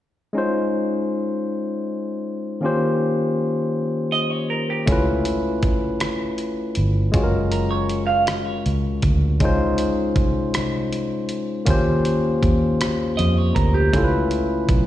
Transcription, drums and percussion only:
4.87 kick, closed hi-hat
5.25 closed hi-hat
5.63 kick, closed hi-hat
6.00 cross-stick, closed hi-hat
6.38 closed hi-hat
6.75 closed hi-hat
7.14 kick, closed hi-hat
7.52 closed hi-hat
7.89 closed hi-hat
8.27 cross-stick, closed hi-hat
8.66 closed hi-hat
9.02 kick, closed hi-hat
9.40 kick, closed hi-hat
9.78 closed hi-hat
10.16 kick, closed hi-hat
10.54 cross-stick, closed hi-hat
10.93 closed hi-hat
11.29 closed hi-hat
11.66 kick, closed hi-hat
12.05 closed hi-hat
12.43 kick, closed hi-hat
12.81 cross-stick, closed hi-hat
13.19 closed hi-hat
13.56 kick, closed hi-hat
13.93 kick, closed hi-hat
14.31 closed hi-hat
14.69 kick, closed hi-hat

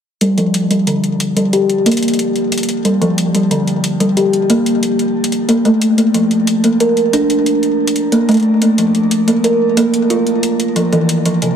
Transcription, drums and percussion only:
0.21 closed hi-hat
0.38 closed hi-hat
0.54 closed hi-hat
0.71 closed hi-hat
0.87 closed hi-hat
1.04 closed hi-hat
1.20 closed hi-hat
1.37 closed hi-hat
1.53 closed hi-hat
1.70 closed hi-hat
1.86 closed hi-hat
1.92 closed hi-hat
1.97 closed hi-hat
2.03 closed hi-hat
2.08 closed hi-hat
2.14 closed hi-hat
2.19 closed hi-hat
2.36 closed hi-hat
2.52 closed hi-hat
2.58 closed hi-hat
2.63 closed hi-hat
2.69 closed hi-hat
2.85 closed hi-hat
3.02 closed hi-hat
3.18 closed hi-hat
3.35 closed hi-hat
3.51 closed hi-hat
3.67 closed hi-hat
3.84 closed hi-hat
4.00 closed hi-hat
4.17 closed hi-hat
4.33 closed hi-hat
4.50 closed hi-hat
4.66 closed hi-hat
4.83 closed hi-hat
4.99 closed hi-hat
5.24 closed hi-hat
5.32 closed hi-hat
5.49 closed hi-hat
5.65 closed hi-hat
5.81 closed hi-hat
5.98 closed hi-hat
6.14 closed hi-hat
6.31 closed hi-hat
6.47 closed hi-hat
6.64 closed hi-hat
6.80 closed hi-hat
6.97 closed hi-hat
7.13 closed hi-hat
7.30 closed hi-hat
7.46 closed hi-hat
7.63 closed hi-hat
7.87 closed hi-hat
7.96 closed hi-hat
8.12 closed hi-hat
8.29 closed hi-hat
8.31 closed hi-hat
8.34 closed hi-hat
8.37 closed hi-hat
8.40 closed hi-hat
8.43 closed hi-hat
8.62 closed hi-hat
8.78 closed hi-hat
8.95 closed hi-hat
9.11 closed hi-hat
9.28 closed hi-hat
9.44 closed hi-hat
9.77 closed hi-hat
9.94 closed hi-hat
10.10 closed hi-hat
10.27 closed hi-hat
10.43 closed hi-hat
10.60 closed hi-hat
10.76 closed hi-hat
10.93 closed hi-hat
11.09 closed hi-hat
11.25 closed hi-hat
11.42 closed hi-hat

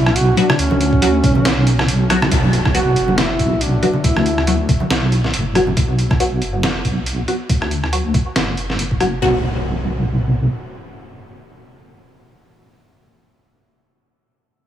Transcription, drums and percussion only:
0.06 cross-stick, high conga
0.16 closed hi-hat
0.37 closed hi-hat, high conga
0.49 cross-stick, low conga
0.59 closed hi-hat
0.71 high conga, low conga
0.81 closed hi-hat
0.93 kick
1.02 closed hi-hat, high conga
1.24 kick, closed hi-hat
1.35 high conga, low conga
1.45 snare, closed hi-hat
1.67 closed hi-hat
1.78 cross-stick, snare, high conga
1.88 closed hi-hat
2.10 cross-stick, closed hi-hat, high conga
2.22 cross-stick, low conga
2.31 kick, closed hi-hat
2.44 high conga
2.53 closed hi-hat
2.65 kick, cross-stick
2.74 closed hi-hat, high conga
2.96 closed hi-hat
3.08 high conga, low conga
3.18 snare, closed hi-hat
3.39 kick, closed hi-hat
3.52 high conga
3.61 closed hi-hat
3.83 closed hi-hat, high conga
3.93 low conga
4.04 kick, closed hi-hat
4.16 cross-stick, high conga, low conga
4.26 closed hi-hat
4.38 cross-stick
4.47 closed hi-hat, high conga
4.69 kick, closed hi-hat
4.80 high conga, low conga
4.90 snare, closed hi-hat
5.12 closed hi-hat
5.24 snare, high conga
5.34 closed hi-hat
5.55 cross-stick, closed hi-hat, high conga
5.67 low conga
5.77 kick, closed hi-hat
5.99 closed hi-hat
6.11 kick, cross-stick
6.20 closed hi-hat
6.42 closed hi-hat
6.63 snare, closed hi-hat
6.85 kick, closed hi-hat
7.06 closed hi-hat
7.28 closed hi-hat
7.49 kick, closed hi-hat
7.62 cross-stick
7.71 closed hi-hat
7.84 cross-stick
7.93 closed hi-hat
8.14 kick, closed hi-hat
8.36 snare, closed hi-hat
8.57 closed hi-hat
8.70 snare
8.79 closed hi-hat
8.91 kick
9.00 cross-stick, closed hi-hat

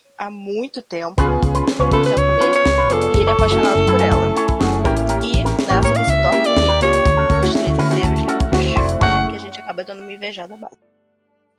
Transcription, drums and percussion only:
1.18 kick, closed hi-hat
1.43 kick, closed hi-hat
1.55 closed hi-hat
1.68 snare
1.92 kick, closed hi-hat
2.03 snare, closed hi-hat
2.17 closed hi-hat
2.42 closed hi-hat
2.53 closed hi-hat
2.66 snare
2.90 closed hi-hat
3.01 closed hi-hat
3.14 kick, closed hi-hat
3.39 kick, closed hi-hat
3.51 closed hi-hat
3.63 snare
3.87 closed hi-hat
3.99 closed hi-hat
4.12 kick, closed hi-hat
4.37 closed hi-hat
4.48 kick, closed hi-hat
4.61 snare
4.73 closed hi-hat
4.85 kick, closed hi-hat
4.97 closed hi-hat
5.09 closed hi-hat
5.21 closed hi-hat
5.34 kick, closed hi-hat
5.46 snare, closed hi-hat
5.59 snare
5.83 kick, closed hi-hat
5.95 closed hi-hat
6.08 closed hi-hat
6.32 closed hi-hat
6.44 closed hi-hat
6.57 snare
6.81 closed hi-hat
6.93 closed hi-hat
7.06 kick, closed hi-hat
7.30 kick, closed hi-hat
7.43 snare, closed hi-hat
7.55 snare
7.79 open hi-hat
7.91 snare, closed hi-hat
8.03 kick, closed hi-hat
8.16 closed hi-hat
8.29 closed hi-hat
8.40 kick, closed hi-hat
8.53 snare
8.77 kick, open hi-hat
8.89 closed hi-hat
9.01 kick, floor tom, china

